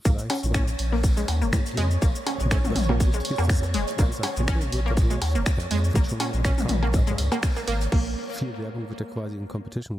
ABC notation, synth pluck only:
X:1
M:4/4
L:1/16
Q:"Swing 16ths" 1/4=122
K:Bbm
V:1 name="Synth pluck"
B, z D z D z2 B, z A, z B, z2 A, z | B, z D z D z2 B, z A, z B, z2 A, z | B, z D z D z2 B, z A, z B, z2 A, z | B, z D z D z2 B, z A, z B, z B, B, z |
B,2 z12 z2 |]